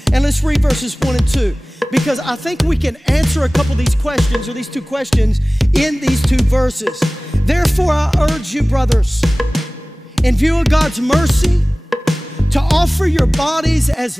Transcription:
0.07 0.52 G1 loud
0.07 kick loud
0.07 closed hi-hat medium
0.55 0.69 G1 loud
0.55 kick medium
0.70 snare medium
0.70 closed hi-hat medium
1.02 1.30 D2 medium
1.02 cross-stick medium
1.02 snare loud
1.19 kick loud
1.34 kick medium
1.34 closed hi-hat medium
1.82 cross-stick medium
1.97 cross-stick medium
1.97 snare loud
1.97 closed hi-hat medium
2.60 2.89 D#2 loud
2.60 kick loud
2.60 closed hi-hat medium
3.08 3.51 D#2 medium
3.08 kick loud
3.23 snare medium
3.23 closed hi-hat medium
3.55 3.83 D2 medium
3.55 cross-stick medium
3.55 snare loud
3.86 kick medium
3.86 closed hi-hat medium
4.18 kick medium
4.18 cross-stick medium
4.18 snare loud
4.35 cross-stick loud
5.13 5.57 G1 loud
5.13 kick loud
5.13 closed hi-hat medium
5.61 5.74 G1 medium
5.61 kick loud
5.76 snare medium
5.76 closed hi-hat medium
6.07 6.36 D2 medium
6.07 cross-stick medium
6.07 snare loud
6.24 kick loud
6.39 6.68 G1 loud
6.39 kick medium
6.39 closed hi-hat medium
6.87 cross-stick medium
7.02 cross-stick medium
7.02 snare loud
7.02 closed hi-hat medium
7.34 7.62 G1 medium
7.65 8.10 D2 loud
7.65 kick loud
7.65 closed hi-hat medium
8.13 8.27 D2 loud
8.13 kick loud
8.28 snare medium
8.28 closed hi-hat medium
8.60 9.51 A1 medium
8.92 kick medium
8.92 closed hi-hat medium
9.23 kick medium
9.23 cross-stick medium
9.23 snare loud
9.40 cross-stick loud
9.55 snare medium
9.55 closed hi-hat medium
10.18 10.62 G1 loud
10.18 kick loud
10.18 closed hi-hat medium
10.66 10.80 G1 loud
10.66 kick loud
10.81 snare medium
10.81 closed hi-hat medium
11.13 11.41 D2 medium
11.13 cross-stick loud
11.13 snare loud
11.29 kick loud
11.44 11.73 G1 loud
11.44 kick medium
11.44 closed hi-hat medium
11.92 cross-stick medium
12.07 cross-stick medium
12.07 snare loud
12.07 closed hi-hat medium
12.39 12.68 G1 medium
12.71 13.15 D#2 loud
12.71 kick loud
12.71 closed hi-hat medium
13.19 13.32 D#2 loud
13.19 kick loud
13.34 snare medium
13.34 closed hi-hat medium
13.65 13.94 A#1 loud

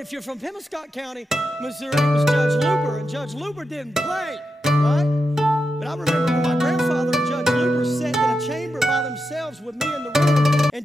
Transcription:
0.00 1.20 D5 medium
0.00 0.40 E5 medium
1.31 3.03 E5 medium
1.92 3.95 D3 soft
1.97 3.82 D5 medium
2.27 4.32 B4 medium
2.61 2.93 A4 medium
2.93 4.81 F#4 medium
3.96 5.68 E5 medium
4.64 6.78 D3 soft
4.64 6.51 D5 medium
5.37 7.57 A4 soft
6.07 8.16 E3 soft
6.07 7.80 E5 medium
6.27 7.66 B3 soft
6.44 7.83 E4 soft
6.60 7.99 F#4 soft
6.79 7.45 B4 soft
7.13 8.98 D5 medium
7.46 9.51 B2 medium
7.46 9.51 B4 medium
8.14 10.33 A4 medium
8.82 10.42 F#5 medium
9.81 10.70 E5 medium
10.15 10.70 D3 medium
10.15 10.21 D5 medium
10.22 10.27 D5 medium
10.27 10.36 D5 medium
10.36 10.45 D5 medium
10.45 10.52 D5 medium
10.52 10.59 D5 medium
10.59 10.63 D5 medium
10.63 10.70 D5 medium

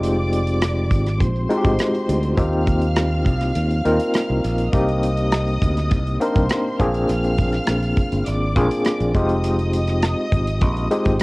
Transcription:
0.00 0.91 F1 medium
0.00 0.67 G#3 medium
0.00 0.67 C4 medium
0.00 0.68 D#4 medium
0.00 0.68 F4 medium
0.00 0.68 G4 medium
0.00 1.17 D5 medium
0.00 1.18 D6 medium
0.00 closed hi-hat medium
0.33 closed hi-hat medium
0.47 closed hi-hat soft
0.62 cross-stick loud
0.62 closed hi-hat medium
0.91 1.21 G#1 medium
0.91 kick medium
0.91 closed hi-hat medium
1.06 cross-stick soft
1.06 closed hi-hat soft
1.20 1.45 A#1 medium
1.20 2.36 C5 medium
1.20 2.36 C6 medium
1.20 kick medium
1.20 closed hi-hat medium
1.36 closed hi-hat soft
1.49 2.15 G#3 medium
1.49 2.16 C4 medium
1.49 2.16 D#4 medium
1.49 2.16 F4 medium
1.49 1.57 F#4 medium
1.49 closed hi-hat soft
1.57 2.19 G4 medium
1.65 1.77 G#1 medium
1.65 kick medium
1.65 closed hi-hat soft
1.79 cross-stick medium
1.79 closed hi-hat medium
1.95 closed hi-hat soft
2.09 2.34 D2 medium
2.09 closed hi-hat medium
2.23 closed hi-hat soft
2.37 3.26 D#2 medium
2.37 3.25 A#3 medium
2.37 3.25 C4 medium
2.37 3.26 D#4 medium
2.37 3.26 F4 medium
2.37 3.26 G4 medium
2.37 4.69 F5 medium
2.37 4.69 F6 medium
2.37 kick medium
2.37 closed hi-hat medium
2.53 closed hi-hat soft
2.67 kick medium
2.67 closed hi-hat medium
2.82 closed hi-hat soft
2.96 cross-stick loud
2.96 closed hi-hat medium
3.26 3.51 C2 medium
3.26 kick medium
3.26 closed hi-hat medium
3.41 cross-stick soft
3.41 closed hi-hat soft
3.55 3.80 D#2 medium
3.55 closed hi-hat medium
3.71 closed hi-hat soft
3.85 3.98 D#2 medium
3.85 4.50 A#3 medium
3.85 4.51 C4 medium
3.85 4.51 D#4 medium
3.85 4.51 F4 medium
3.85 4.51 A#4 medium
3.85 closed hi-hat medium
4.00 closed hi-hat soft
4.14 cross-stick medium
4.14 closed hi-hat medium
4.30 4.42 C2 medium
4.44 4.69 A#1 medium
4.44 closed hi-hat medium
4.58 closed hi-hat soft
4.72 5.58 C2 medium
4.72 5.60 A#3 medium
4.72 5.61 C4 medium
4.72 5.61 D#4 medium
4.72 5.61 G4 medium
4.72 6.17 D#5 medium
4.72 6.17 D#6 medium
4.72 kick loud
4.72 closed hi-hat medium
4.89 closed hi-hat soft
5.03 closed hi-hat medium
5.17 closed hi-hat soft
5.32 cross-stick loud
5.32 closed hi-hat medium
5.48 closed hi-hat soft
5.62 5.92 D2 medium
5.62 kick medium
5.62 closed hi-hat medium
5.77 cross-stick soft
5.77 closed hi-hat soft
5.91 6.16 C2 medium
5.91 kick medium
5.91 closed hi-hat medium
6.07 closed hi-hat soft
6.20 6.78 A#3 medium
6.20 6.79 C4 medium
6.20 6.79 D4 medium
6.20 6.80 D#4 medium
6.20 6.80 A#4 medium
6.20 6.79 C5 medium
6.20 6.79 C6 medium
6.20 closed hi-hat medium
6.35 6.48 C2 medium
6.35 kick medium
6.35 closed hi-hat soft
6.49 cross-stick medium
6.49 closed hi-hat medium
6.79 7.04 A#1 medium
6.79 7.73 A#3 medium
6.79 7.74 C4 medium
6.79 7.74 D4 medium
6.79 7.74 F4 medium
6.79 7.74 G#4 medium
6.79 8.24 F5 medium
6.79 8.24 F6 medium
6.79 kick medium
6.79 closed hi-hat medium
6.94 closed hi-hat soft
7.09 7.58 A#1 medium
7.09 closed hi-hat medium
7.24 closed hi-hat soft
7.38 kick medium
7.38 closed hi-hat medium
7.52 cross-stick soft
7.52 closed hi-hat soft
7.67 7.92 A#1 medium
7.67 cross-stick medium
7.67 closed hi-hat medium
7.82 closed hi-hat soft
7.97 kick medium
7.97 closed hi-hat medium
8.12 8.24 G1 medium
8.12 closed hi-hat soft
8.26 8.56 G#1 medium
8.26 9.13 D5 medium
8.26 9.13 D6 medium
8.26 closed hi-hat medium
8.55 8.68 A#1 medium
8.55 9.14 A#3 medium
8.55 9.14 C4 medium
8.55 9.15 D4 medium
8.55 9.15 F4 medium
8.55 9.15 G#4 medium
8.55 kick medium
8.55 closed hi-hat medium
8.71 closed hi-hat medium
8.85 cross-stick medium
8.85 closed hi-hat medium
9.00 9.13 A#1 medium
9.00 closed hi-hat soft
9.13 10.14 F1 medium
9.13 10.09 G#3 medium
9.13 10.09 C4 medium
9.13 10.09 D#4 medium
9.13 10.09 F4 medium
9.13 10.10 G4 medium
9.13 11.16 D#5 medium
9.13 11.16 D#6 medium
9.13 kick medium
9.13 closed hi-hat medium
9.29 closed hi-hat soft
9.44 closed hi-hat medium
9.59 closed hi-hat soft
9.73 closed hi-hat medium
9.87 cross-stick soft
9.87 closed hi-hat soft
10.02 cross-stick loud
10.02 closed hi-hat medium
10.32 10.62 G#1 medium
10.32 kick medium
10.32 closed hi-hat medium
10.47 closed hi-hat soft
10.61 10.87 A#1 medium
10.61 kick medium
10.61 closed hi-hat medium
10.77 closed hi-hat soft
10.91 11.22 G#3 medium
10.91 11.22 C4 medium
10.91 11.22 D#4 medium
10.91 11.22 F4 medium
10.91 11.22 G4 medium
10.91 closed hi-hat medium
11.06 11.18 G#1 medium
11.06 kick medium
11.06 closed hi-hat medium

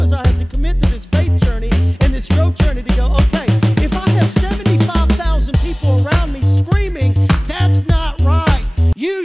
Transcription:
0.00 0.14 E2 loud
0.24 0.44 E2 medium
0.24 kick loud
0.24 snare medium
0.24 closed hi-hat medium
0.54 0.92 F1 loud
0.54 closed hi-hat medium
0.83 kick loud
0.83 snare medium
0.83 closed hi-hat medium
1.13 1.22 F2 loud
1.13 snare medium
1.13 closed hi-hat medium
1.27 1.37 F2 loud
1.42 1.73 F1 loud
1.42 kick loud
1.42 snare medium
1.42 closed hi-hat medium
1.71 1.90 F2 loud
1.71 snare loud
1.71 closed hi-hat medium
2.01 2.20 F1 loud
2.01 kick loud
2.01 snare medium
2.01 closed hi-hat medium
2.30 2.49 F2 loud
2.30 snare medium
2.30 closed hi-hat medium
2.60 2.79 F1 medium
2.60 kick loud
2.60 snare loud
2.60 closed hi-hat medium
2.89 3.27 A1 loud
2.89 snare loud
2.89 closed hi-hat medium
3.19 kick loud
3.19 snare loud
3.19 closed hi-hat medium
3.33 snare loud
3.48 3.58 A2 loud
3.48 snare loud
3.48 open hi-hat medium
3.63 3.72 A2 loud
3.63 snare loud
3.77 3.96 A1 loud
3.77 kick loud
3.77 snare loud
3.77 closed hi-hat medium
3.92 snare loud
4.07 4.26 A2 loud
4.07 snare loud
4.07 open hi-hat medium
4.21 snare loud
4.36 4.55 A1 loud
4.36 kick loud
4.36 snare loud
4.36 closed hi-hat loud
4.51 snare loud
4.66 4.85 A2 loud
4.66 snare loud
4.66 open hi-hat medium
4.80 snare loud
4.95 5.14 C2 medium
4.95 snare loud
4.95 closed hi-hat medium
5.10 snare loud
5.24 5.44 G#1 loud
5.24 open hi-hat medium
5.54 5.73 G1 loud
5.54 kick loud
5.54 closed hi-hat medium
5.54 crash loud
5.54 shaker medium
5.69 closed hi-hat medium
5.69 shaker medium
5.83 6.02 G2 loud
5.83 open hi-hat medium
5.83 shaker medium
5.98 closed hi-hat soft
5.98 shaker medium
6.12 6.32 G1 loud
6.12 kick loud
6.12 snare medium
6.12 clap loud
6.12 closed hi-hat medium
6.12 shaker medium
6.28 closed hi-hat soft
6.28 shaker soft
6.42 6.61 G2 loud
6.42 open hi-hat medium
6.42 shaker medium
6.57 closed hi-hat medium
6.57 shaker medium
6.72 6.91 G1 loud
6.72 kick loud
6.72 closed hi-hat loud
6.72 shaker medium
6.87 closed hi-hat medium
6.87 shaker medium
7.01 7.11 G2 loud
7.01 open hi-hat medium
7.01 shaker medium
7.16 7.25 G2 loud
7.16 closed hi-hat medium
7.16 shaker medium
7.30 7.50 G1 loud
7.30 kick loud
7.30 snare loud
7.30 clap loud
7.30 closed hi-hat medium
7.30 shaker medium
7.45 closed hi-hat medium
7.45 shaker medium
7.60 7.79 G2 loud
7.60 open hi-hat medium
7.60 shaker medium
7.74 closed hi-hat medium
7.74 shaker medium
7.89 8.08 E1 loud
7.89 kick loud
7.89 closed hi-hat medium
7.89 shaker medium
8.04 closed hi-hat medium
8.04 shaker medium
8.19 8.38 E2 loud
8.19 open hi-hat medium
8.19 shaker medium
8.33 closed hi-hat soft
8.33 shaker medium
8.47 8.67 E1 loud
8.47 kick loud
8.47 snare medium
8.47 clap loud
8.47 closed hi-hat medium
8.47 shaker medium
8.63 closed hi-hat soft
8.63 shaker soft
8.77 8.93 E2 loud
8.77 open hi-hat medium
8.77 shaker medium

